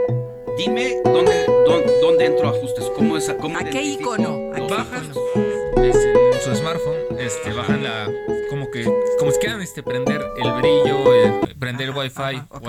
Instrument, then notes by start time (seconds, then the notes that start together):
steel-string acoustic guitar
0.08 B2
0.47 B4
0.66 B3 F#4
1.04 F#4 B4
1.25 F#3 G#4
1.48 B4
1.69 C#5
1.85 B3 B4
2.21 F#4
2.43 A2
2.81 G4
3.00 A3 G4
3.39 G4
3.60 E2 G4
4.18 A3 C#5
4.57 G4
4.78 E2
5.16 B4
5.35 G#3 G#4
5.72 B4
5.77 F#4
5.93 E2 G#4
6.15 B4
6.32 C#5
6.52 G#3 B4
7.10 E2
7.48 G#4
7.68 G#3 G#4
8.07 G#4
8.28 E2 G#4
8.86 G#3 B4
9.26 G#4
9.46 E2
9.87 B4
10.06 G#3 D5
10.45 D4 D5
10.63 E2 B4
10.85 G4
11.06 B4
11.24 G#3 G4